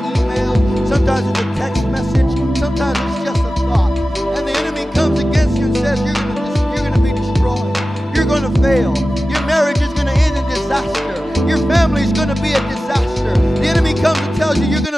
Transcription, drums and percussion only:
0.15 kick, closed hi-hat, tambourine
0.36 closed hi-hat, tambourine
0.55 kick, closed hi-hat, tambourine
0.76 closed hi-hat
0.95 kick, closed hi-hat, tambourine
1.16 closed hi-hat, tambourine
1.35 clap, closed hi-hat, tambourine
1.56 closed hi-hat
1.75 closed hi-hat, tambourine
1.96 closed hi-hat, tambourine
2.15 kick, closed hi-hat, tambourine
2.36 closed hi-hat
2.55 closed hi-hat, tambourine
2.76 closed hi-hat, tambourine
2.95 clap, closed hi-hat, tambourine
3.16 closed hi-hat
3.35 kick, closed hi-hat, tambourine
3.56 closed hi-hat, tambourine
3.75 kick, closed hi-hat, tambourine
3.96 closed hi-hat
4.15 closed hi-hat, tambourine
4.36 closed hi-hat, tambourine
4.55 clap, closed hi-hat, tambourine
4.76 closed hi-hat
4.95 closed hi-hat, tambourine
5.16 closed hi-hat, tambourine
5.35 kick, closed hi-hat, tambourine
5.56 closed hi-hat
5.75 closed hi-hat, tambourine
5.96 closed hi-hat, tambourine
6.16 clap, closed hi-hat, tambourine
6.36 closed hi-hat
6.55 kick, closed hi-hat, tambourine
6.77 closed hi-hat, tambourine
6.96 kick, closed hi-hat, tambourine
7.17 closed hi-hat
7.35 kick, closed hi-hat, tambourine
7.56 closed hi-hat, tambourine
7.75 clap, closed hi-hat, tambourine
7.96 closed hi-hat
8.15 closed hi-hat, tambourine
8.36 closed hi-hat, tambourine
8.55 kick, closed hi-hat, tambourine
8.76 closed hi-hat
8.95 closed hi-hat, tambourine
9.17 closed hi-hat, tambourine
9.35 clap, closed hi-hat, tambourine
9.56 closed hi-hat
9.75 kick, closed hi-hat, tambourine
9.96 closed hi-hat, tambourine
10.16 kick, closed hi-hat, tambourine
10.36 closed hi-hat
10.55 closed hi-hat, tambourine
10.76 closed hi-hat, tambourine
10.95 clap, closed hi-hat, tambourine
11.16 closed hi-hat
11.35 closed hi-hat, tambourine
11.56 closed hi-hat, tambourine
11.75 kick, closed hi-hat, tambourine
11.96 closed hi-hat
12.15 closed hi-hat, tambourine
12.36 closed hi-hat, tambourine
12.55 clap, closed hi-hat, tambourine
12.76 closed hi-hat
12.95 kick, closed hi-hat, tambourine
13.16 closed hi-hat, tambourine
13.35 kick, closed hi-hat, tambourine
13.56 closed hi-hat
13.75 kick, closed hi-hat, tambourine
13.96 closed hi-hat, tambourine
14.16 clap, closed hi-hat, tambourine
14.36 closed hi-hat
14.55 closed hi-hat, tambourine
14.76 closed hi-hat, tambourine

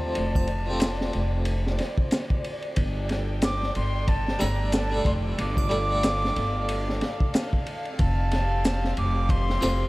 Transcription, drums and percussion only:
0.15 ride
0.35 kick, triangle
0.47 ride
0.80 snare, ride, maracas
1.01 snare
1.13 ride
1.45 ride
1.67 snare
1.79 snare, ride
1.98 kick
2.11 snare, ride, maracas
2.30 kick
2.44 ride
2.62 ride
2.76 kick, ride
3.09 snare, ride
3.42 snare, ride, maracas
3.63 snare
3.75 ride
4.08 kick, ride
4.28 snare
4.40 snare, ride, triangle
4.72 snare, ride, maracas
5.05 kick, ride
5.38 ride
5.57 kick, triangle
5.71 ride
6.03 snare, ride, maracas
6.25 snare
6.36 ride
6.69 ride
6.89 snare
7.01 snare, ride
7.20 kick
7.34 snare, ride, maracas
7.53 kick
7.66 ride
7.85 ride
7.99 kick, ride
8.31 snare, ride
8.65 snare, ride, maracas
8.85 snare
8.97 ride
9.29 kick, ride
9.50 snare
9.62 snare, ride, triangle

